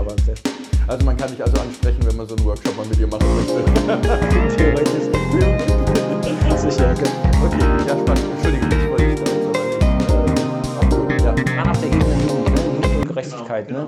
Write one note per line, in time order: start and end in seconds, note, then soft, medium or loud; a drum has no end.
0.09 closed hi-hat soft
0.18 kick medium
0.18 closed hi-hat medium
0.36 closed hi-hat soft
0.45 snare loud
0.45 closed hi-hat medium
0.64 closed hi-hat medium
0.73 kick medium
0.73 closed hi-hat medium
0.91 closed hi-hat medium
1.00 kick loud
1.00 closed hi-hat medium
1.19 snare medium
1.19 closed hi-hat soft
1.28 closed hi-hat medium
1.46 kick medium
1.46 closed hi-hat medium
1.56 snare loud
1.56 closed hi-hat medium
1.74 closed hi-hat medium
1.83 kick medium
1.83 closed hi-hat medium
2.01 kick medium
2.01 closed hi-hat soft
2.10 closed hi-hat medium
2.29 closed hi-hat soft
2.38 kick medium
2.38 closed hi-hat medium
2.56 closed hi-hat soft
2.65 snare loud
2.65 closed hi-hat medium
2.84 closed hi-hat medium
2.93 kick medium
2.93 closed hi-hat medium
3.12 closed hi-hat medium
3.20 3.41 A#1 loud
3.20 7.57 C3 medium
3.20 5.11 G#3 medium
3.20 5.11 A#3 medium
3.20 3.41 D4 loud
3.20 5.11 D4 medium
3.20 3.41 F4 medium
3.20 3.41 G#4 medium
3.20 3.42 C5 loud
3.20 kick loud
3.20 closed hi-hat medium
3.20 crash medium
3.20 tambourine medium
3.39 snare medium
3.48 3.69 D4 medium
3.48 3.69 F4 medium
3.48 3.69 G#4 medium
3.48 3.69 C5 loud
3.48 closed hi-hat medium
3.48 tambourine medium
3.67 3.73 C2 loud
3.67 kick medium
3.67 closed hi-hat medium
3.75 4.27 D4 medium
3.75 4.28 F4 medium
3.75 4.28 G#4 medium
3.75 4.28 C5 medium
3.75 snare loud
3.75 closed hi-hat medium
3.75 tambourine medium
4.03 4.32 G#4 medium
4.03 muted slap bass stroke soft
4.03 kick loud
4.03 open hi-hat medium
4.03 tambourine medium
4.21 4.28 A#1 medium
4.21 closed hi-hat soft
4.30 4.44 A#1 loud
4.30 5.17 A#4 medium
4.30 kick medium
4.30 closed hi-hat medium
4.30 tambourine medium
4.58 4.72 A#2 medium
4.58 4.78 D4 medium
4.58 4.79 F4 medium
4.58 4.79 G#4 medium
4.58 4.79 C5 medium
4.58 kick medium
4.58 closed hi-hat medium
4.77 closed hi-hat medium
4.86 5.13 D4 medium
4.86 5.13 F4 medium
4.86 5.12 G#4 medium
4.86 5.12 C5 medium
4.86 snare loud
4.86 closed hi-hat medium
4.86 tambourine loud
5.13 5.54 F1 loud
5.13 9.77 D#3 medium
5.13 7.58 F3 medium
5.13 7.59 G#3 medium
5.13 5.61 D#4 medium
5.13 5.61 G4 medium
5.13 5.61 G#4 medium
5.13 5.61 C5 medium
5.13 5.40 C5 loud
5.13 open hi-hat medium
5.13 tambourine medium
5.32 closed hi-hat medium
5.41 6.47 D#5 loud
5.41 kick loud
5.41 closed hi-hat medium
5.41 tambourine medium
5.59 snare medium
5.68 5.79 D#4 medium
5.68 5.80 G4 medium
5.68 5.80 G#4 medium
5.68 5.80 C5 medium
5.68 kick loud
5.68 closed hi-hat medium
5.68 tambourine medium
5.87 5.94 G1 loud
5.87 6.25 D#4 medium
5.87 6.25 G4 medium
5.87 6.25 G#4 medium
5.87 6.25 C5 medium
5.87 closed hi-hat medium
5.95 snare loud
5.95 closed hi-hat medium
5.95 tambourine medium
6.23 6.49 D#5 medium
6.23 muted slap bass stroke soft
6.23 open hi-hat medium
6.23 tambourine medium
6.41 6.48 F1 medium
6.41 kick medium
6.41 closed hi-hat medium
6.50 6.65 F1 loud
6.50 7.22 D#4 loud
6.50 7.22 G4 loud
6.50 7.22 G#4 medium
6.50 7.23 C5 loud
6.50 6.77 F5 medium
6.50 closed hi-hat medium
6.50 tambourine medium
6.78 6.92 F2 loud
6.78 7.04 G5 medium
6.78 kick medium
6.78 closed hi-hat medium
6.96 closed hi-hat medium
7.05 7.32 G#5 medium
7.05 snare loud
7.05 closed hi-hat medium
7.05 tambourine medium
7.24 7.31 F1 loud
7.24 kick loud
7.33 7.47 C#2 loud
7.33 7.59 A#5 medium
7.33 kick loud
7.33 open hi-hat medium
7.33 tambourine medium
7.51 7.59 D2 medium
7.51 closed hi-hat medium
7.60 7.81 D#2 loud
7.60 9.79 D3 medium
7.60 9.79 G3 medium
7.60 13.03 A#3 medium
7.60 7.81 D4 medium
7.60 7.81 F4 medium
7.60 7.82 G4 medium
7.60 7.82 A#4 loud
7.60 kick loud
7.60 closed hi-hat medium
7.60 tambourine medium
7.79 snare medium
7.88 8.09 D4 medium
7.88 8.09 F4 medium
7.88 8.09 G4 medium
7.88 8.10 A#4 loud
7.88 closed hi-hat medium
7.88 tambourine medium
8.07 8.14 F2 medium
8.07 kick medium
8.07 closed hi-hat medium
8.16 8.68 D4 medium
8.16 8.68 F4 medium
8.16 8.68 G4 medium
8.16 8.68 A#4 medium
8.16 snare loud
8.16 closed hi-hat medium
8.16 tambourine medium
8.43 8.52 G#4 medium
8.43 muted slap bass stroke soft
8.43 kick medium
8.43 open hi-hat medium
8.43 tambourine medium
8.62 8.69 D#2 medium
8.62 closed hi-hat medium
8.71 8.85 D#2 loud
8.71 9.57 A#4 medium
8.71 kick medium
8.71 closed hi-hat medium
8.71 tambourine medium
8.98 9.12 D#3 loud
8.98 9.19 D4 medium
8.98 9.19 F4 medium
8.98 9.19 G4 medium
8.98 9.20 A#4 medium
8.98 kick medium
8.98 closed hi-hat medium
9.17 closed hi-hat medium
9.26 9.78 D4 medium
9.26 9.78 F4 medium
9.26 9.79 G4 medium
9.26 9.79 A#4 medium
9.26 snare loud
9.26 closed hi-hat medium
9.26 tambourine medium
9.54 9.81 C5 loud
9.54 open hi-hat medium
9.54 tambourine medium
9.72 closed hi-hat medium
9.81 10.01 C2 loud
9.81 11.99 C3 medium
9.81 11.99 D#3 medium
9.81 13.03 C4 medium
9.81 10.88 D#5 loud
9.81 kick loud
9.81 closed hi-hat medium
9.81 tambourine medium
10.00 snare medium
10.09 10.20 D4 medium
10.09 10.20 D#4 medium
10.09 10.20 G4 medium
10.09 10.20 A#4 medium
10.09 kick loud
10.09 closed hi-hat medium
10.09 tambourine medium
10.27 10.34 D#2 medium
10.27 10.65 C4 medium
10.27 10.65 D#4 medium
10.27 10.65 G4 medium
10.27 10.65 A#4 medium
10.27 closed hi-hat medium
10.36 snare loud
10.36 closed hi-hat medium
10.36 tambourine medium
10.64 muted slap bass stroke medium
10.64 open hi-hat medium
10.64 tambourine medium
10.82 10.89 C2 medium
10.82 kick medium
10.82 closed hi-hat soft
10.91 11.63 D4 loud
10.91 11.63 D#4 medium
10.91 11.63 G4 medium
10.91 11.63 A#4 loud
10.91 closed hi-hat medium
10.91 tambourine medium
11.09 11.16 C3 loud
11.19 kick medium
11.19 closed hi-hat medium
11.37 11.44 C3 medium
11.37 closed hi-hat medium
11.46 11.60 C3 loud
11.46 closed hi-hat medium
11.46 high tom medium
11.64 11.71 C2 loud
11.64 mid tom medium
11.74 mid tom loud
11.74 open hi-hat medium
11.92 11.99 A1 medium
11.92 closed hi-hat medium
11.92 floor tom loud
12.01 12.22 A#1 loud
12.01 13.03 C3 medium
12.01 13.03 G#3 medium
12.01 12.16 A#3 medium
12.01 12.22 D4 medium
12.01 12.22 F4 medium
12.01 12.22 G#4 medium
12.01 12.22 C5 loud
12.01 kick loud
12.01 crash medium
12.01 tambourine medium
12.20 snare medium
12.28 12.49 D4 medium
12.28 12.49 F4 medium
12.28 12.49 G#4 medium
12.28 12.50 C5 loud
12.28 muted clean electric guitar stroke soft
12.28 closed hi-hat medium
12.28 tambourine medium
12.46 12.54 C2 loud
12.46 12.54 G3 medium
12.46 kick medium
12.46 closed hi-hat medium
12.56 13.03 D4 medium
12.56 13.03 F4 medium
12.56 13.03 G#4 medium
12.56 13.03 C5 medium
12.56 snare loud
12.56 closed hi-hat medium
12.56 tambourine medium
12.83 12.99 G#3 medium
12.83 13.03 C5 loud
12.83 muted slap bass stroke soft
12.83 kick loud
12.83 open hi-hat medium
12.83 tambourine medium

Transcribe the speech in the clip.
aber sehr spannend. Also man kann dich also ansprechen, wenn man so einen Workshop mal mit dir machen möchte. Theoretisch. Theoretisch. Sicher, genau. Okay, ja, spannend. Entschuldige, ich wollte dich da jetzt aber nicht, äh, nicht abwürgen. Ja. Wir waren auf der Ebene Jugend, ne? Jugend und mhm, Gerechtigkeit, genau, ne?